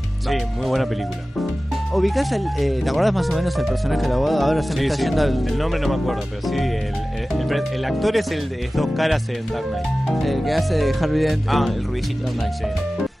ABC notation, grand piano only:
X:1
M:4/4
L:1/8
Q:"Swing" 1/4=165
K:Bb
V:1 name="Grand piano"
z f2 e d f z2 | z a2 _a g a z2 | z B c d e f a g | _a3 f ^d ^F =A ^c |
d G z2 f2 g2 | e d2 e3 z2 | z4 (3A c f a g | _g f e c3 z2 |
z4 f e d c |]
V:2 name="Grand piano"
z6 z [F,_A,CD] | z6 z [E,G,B,D] | z4 z [E,G,B,D] z [E,_G,A,E]- | [E,_G,A,E]2 z [^D,^F,A,^C]3 z2 |
[F,G,CD] z2 [F,G,CF] z4 | [E,G,B,D] z2 [E,G,A,C] z4 | [D,F,A,C] z6 [E,_G,B,E] | [E,_G,B,C] z6 [F,A,B,F] |
z6 z [G,_A,CD] |]